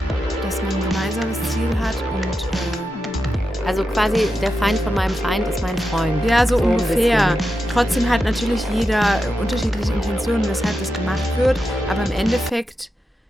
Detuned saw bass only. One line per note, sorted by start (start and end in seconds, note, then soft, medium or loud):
0.91 1.70 D2 loud
2.53 2.72 C2 loud
3.14 3.33 C2 loud
4.15 4.95 A1 loud
5.77 6.57 A1 loud
7.40 8.19 A1 loud
9.02 9.61 A#1 loud
10.64 11.43 D2 loud
12.26 12.49 D2 loud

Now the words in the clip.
dass man ein gemeinsames Ziel hat und äh, Also quasi der Feind von meinem Feind ist mein Freund. ja, so, So ungefähr. Trotzdem hat natürlich jeder äh, unterschiedliche Intentionen, weshalb das gemacht wird. Aber im Endeffekt